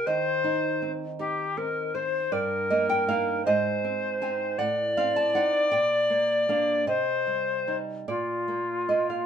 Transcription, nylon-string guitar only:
\new Staff \with { instrumentName = "Nylon-string guitar" } { \time 6/8 \key c \minor \tempo 4. = 53 << { ees''2~ ees''8 r8 | \key bes \mixolydian d''8 ees''16 g''16 f''8 ees''4 aes''8 | ges''8 f''16 a''16 ges''8 g''4 f''8 | ees''4. d''4 ees''16 f''16 | } \\ { ees8 ees'8 c'8 ees'8 c'8 c''8 | g,8 bes8 <bes ees'>8 aes,8 c'8 <c' ees'>8 | a,8 c'8 <c' ees'>8 bes,8 bes8 <bes d'>8 | c8 g8 <g ees'>8 bes,8 bes8 <bes f'>8 | } >> }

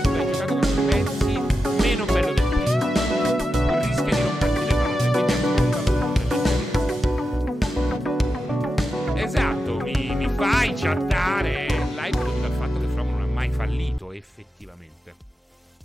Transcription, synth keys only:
\new Staff \with { instrumentName = "Synth keys" } { \time 4/4 \key b \dorian \tempo 4 = 103 << { r1 | r1 | r1 | r1 |
r4. gis''8 e''8 fis''8 gis''8 e''8 | r1 | } \\ { <cis' fis' gis'>8 r16 <cis' fis' gis'>16 r16 <cis' fis' gis'>8 r16 <cis' fis' gis'>8 r16 <cis' fis' gis'>8 r16 <cis' fis' gis'>16 r16 | <d' fis' b'>8 r16 <d' fis' b'>16 r16 <d' fis' b'>8 r16 <d' fis' b'>8 r16 <d' fis' b'>8 r16 <d' fis' b'>16 r16 | <d' fis' b'>8 r16 <d' fis' b'>16 r16 <d' fis' b'>8 r16 <d' fis' b'>8 r16 <d' fis' b'>8 r16 <d' fis' b'>16 r16 | <d' fis' b'>8. r8 <d' fis' b'>16 r16 <d' fis' b'>8 r16 <d' fis' d''>8 r16 <d' fis' b'>8 r16 |
<cis' fis' gis'>8. r8 <cis' fis' gis'>16 r16 <cis' fis' gis'>8 r16 <cis' fis' gis'>8 r16 <cis' fis' gis'>8 r16 | <d' fis' b'>16 r8 <d' fis' b'>2.~ <d' fis' b'>16 | } >> }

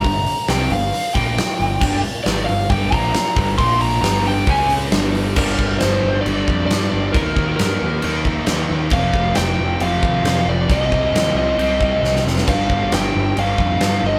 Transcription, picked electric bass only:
\new Staff \with { instrumentName = "Picked electric bass" } { \clef bass \time 4/4 \key g \minor \tempo 4 = 135 g,,8 r8 c,8 g,,8 r8 bes,,8 r8 g,,8 | g,,8 r8 aes,,8 g,,8 g,,8 bes,,8 r8 g,,8 | bes,,4 g,,4 cis,4 g,,4 | g,,8 g,,8 g,,8 g,,8 g,,8 f,8 g,8 g,,8 |
ees,8 ees,8 g,8 ees,8 ees,4 ees,8 ees,8 | f,,8 f,,8 f,,8 f,,8 f,,8 ees,8 f,8 f,,8 | c,8 c,8 ees,8 c,8 c,4 c,8 f,,8 | g,,8 g,,8 g,,8 g,,8 g,,8 f,8 g,8 g,,8 | }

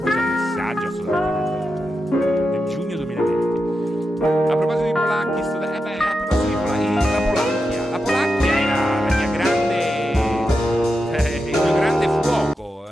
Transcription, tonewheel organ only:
\new Staff \with { instrumentName = "Tonewheel organ" } { \time 6/8 \key aes \major \tempo 4. = 57 <f aes c' aes'>4. <ees aes c' ges'>4. | <f aes des' aes'>4. <f bes d' aes'>4. | <g bes ees' bes'>2. | <c' ees' aes' c''>2. |
<aes des' f' des''>2. | <bes f' aes' d''>4. <des' f' g' aes' ees''>4. | }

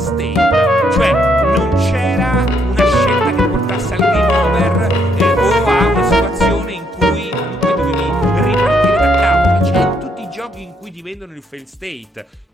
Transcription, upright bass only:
\new Staff \with { instrumentName = "Upright bass" } { \clef bass \time 4/4 \key fis \major \tempo 4 = 198 dis,4. fis,4. cis,4~ | cis,4. fis,4. b,,4~ | b,,4. fis,4. gis,4~ | gis,4. cis,4. fis,4~ |
fis,4. cis,4. ais,,4 | ais,,8 r8 ais,,8 r4. dis,8 r8 | r4. cis,4. gis,,4~ | gis,,4. cis,4. fis,4 |
fis,,8 r2. r8 | }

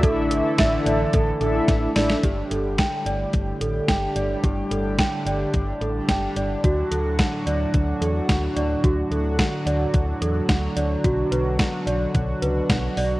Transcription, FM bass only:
\new Staff \with { instrumentName = "FM bass" } { \clef bass \time 4/4 \key g \lydian \tempo 4 = 109 a,,4 a,,8 a,,8 a,,8 a,,8 a,,8 a,,8 | g,,8 g,,8. r16 g,,8 g,,8 a,,8 g,,8 g,,8 | g,,8 g,,8. r16 g,,8 g,,8 a,,8 g,,8 g,,8 | d,8 d,8. r16 d,8 d,8 e,8 d,8 d,8 |
d,8 d,8. r16 d,8 d,8 e,8 d,8 d,8 | b,,8 b,,8. r16 b,,8 b,,8 cis,8 b,,8 b,,8 | }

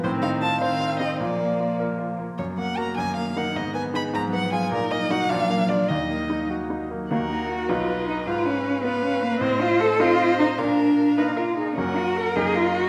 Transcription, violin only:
\new Staff \with { instrumentName = "Violin" } { \time 6/8 \key ees \minor \tempo 4. = 102 c''8 f''8 a''8 f''4 ees''8 | d''4. r4. | des''8 ges''8 bes''8 aes''8 f''8 ges''8 | ees''8 aes''8 ces'''8 bes''8 ges''8 aes''8 |
bes'8 ees''8 ges''8 f''4 d''8 | ees''4. r4. | ges''4. dis''4. | f''4. f''4. |
ees''4. ees''4. | f''2~ f''8 r8 | ges''4. ees''4. | }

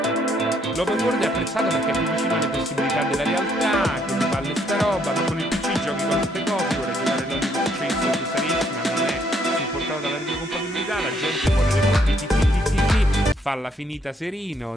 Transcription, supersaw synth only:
\new Staff \with { instrumentName = "Supersaw synth" } { \time 4/4 \key e \minor \tempo 4 = 126 <a c' e' b' e''>8. <a c' e' b' e''>16 r8. <a c' e' b' g''>8. <a c' e' b' e''>16 r8 <a c' e' b' e''>8. | <a c' e' b' e''>8. <a c' e' b' e''>16 r8. <a c' e' b' g''>8. r16 <a c' e' b' g''>4 <a c' e' b' d''>16 | <g b e' b' e''>8. <g b e' b' e''>16 r8. <g b e' b' g''>16 <g b e' b' e''>8. <g b e' b' e''>16 r8. <g b e' b' g''>16 | <g b e' b' e''>8. <g b e' b' e''>16 r8. <g b e' b' g''>16 <g b e' b' e''>8. <g b e' b' e''>16 r8. <g b e' b' g''>16 |
<fis b e' b' e''>8. <fis b e' b' e''>16 <e' b' e''>8. <fis b e' b' e''>16 <fis b e' b' e''>8. <fis b e' b' e''>16 <fis b e' b' e''>8. <fis b e' b' e''>16 | r1 | <a d' g' b' d''>8. <a d' g' b' d''>16 r8. <a d' g' b' g''>8. r16 <a d' g' b' g''>4 <a d' g' b' d''>16 | }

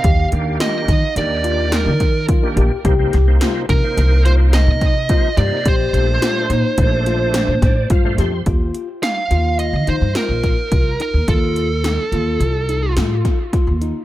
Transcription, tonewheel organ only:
\new Staff \with { instrumentName = "Tonewheel organ" } { \time 5/4 \key ees \lydian \tempo 4 = 107 << { r1 r4 | r1 r4 | r2. r8 d''8 f''8 c'''8 | r1 r4 |
r1 r4 | } \\ { r8 <ees bes d' g'>4 r8 <ees bes d' g'>4~ <ees bes d' g'>16 r4 <ees bes d' g'>8 r16 | <c bes ees' c''>16 <c bes ees' c''>16 r16 <c bes ees' c''>8. r16 <c bes ees' c''>4~ <c bes ees' c''>16 r4 <c bes ees' c''>16 r16 <c bes ees' c''>8 | r8 <bes, a d' c''>4 r8 <bes, a d' c''>4~ <bes, a d' c''>16 r4 <bes, a d' c''>8 r16 | r1 r4 |
r1 r4 | } >> }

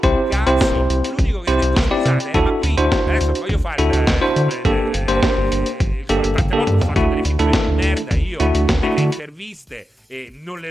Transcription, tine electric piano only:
\new Staff \with { instrumentName = "Tine electric piano" } { \time 4/4 \key d \mixolydian \tempo 4 = 104 <c' e' g' c''>8 r16 <c' e' g' c''>4 r8. <c' e' g' c''>8 r16 <c' e' g' d''>8 r16 | <d' e' fis' a'>8 r16 <d' e' fis' c''>4 r8. <d' e' fis' a'>8 r16 <d' e' fis' c''>8 r16 | <bes d' g' a'>8 r16 <bes d' g' c''>4 r8. <bes d' g' a'>8 r16 <bes d' g' a'>8 r16 | <a d' e' fis'>8 r16 <a d' e' a'>4 r8. <a d' e' fis'>8 r16 <a d' e' fis'>8 r16 | }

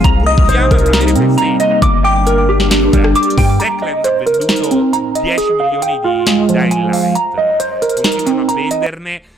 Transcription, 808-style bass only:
\new Staff \with { instrumentName = "808-style bass" } { \clef bass \time 4/4 \key c \minor \tempo 4 = 135 c,8. c,16 bes,,8 c,4 c8 r4 | g,,2~ g,,8 g,,8 r8 g,8 | r1 | r1 |
r1 | }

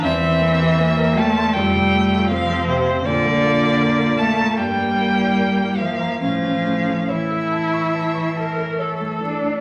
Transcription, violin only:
\new Staff \with { instrumentName = "Violin" } { \time 4/4 \key a \phrygian \tempo 4 = 78 e''4. a''8 g''4 f''8 c''8 | d''4. a''8 g''4. f''8 | f''4 e''2~ e''8 r8 | }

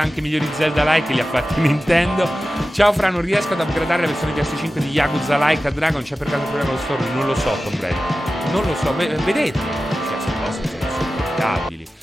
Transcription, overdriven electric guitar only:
\new Staff \with { instrumentName = "Overdriven electric guitar" } { \clef bass \time 4/4 \key d \minor \tempo 4 = 164 r4 <d, a, d>4 <f, c f>8 <d, a, d>8 <f, c f>8 <d, a, d>8 | <d, a, d>8 <d, a,>8 <d, a,>8 <c g c'>4 <d, a, d>8 r4 | r4 <d, a, d>4 <f, c f>4 <d, a, d>4 | <d, a, d>8 <d, a,>8 <d, a,>8 <c g c'>4 <d, a, d>8 r4 |
r4 <d, a, d>4 <f, c f>8 <d, a, d>8 <f, c f>8 <d, a, d>8 | <d, a, d>8 <d, a,>8 r8 <f, c f>4 <e, b, e>4 <f, c f>8~ | <f, c f>8 <d, a,>8 <a, e a>8 <d, a,>8 <d, a, d>4 <c g c'>4 | <d, a, d>8 <d, a,>8 r8 <f, c f>4 <e, b, e>4 <f, c f>8 | }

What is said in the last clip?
Anche migliori Zelda-like li ha fatti Nintendo. Ciao Fra, non riesco ad upgradare la versione PS5 di Yakuza Like a Dragon. C'è per caso un problema con lo store? Non lo so, Tom Brady. Non lo so. V- vedete? Cioè, queste cose sono insopportabili.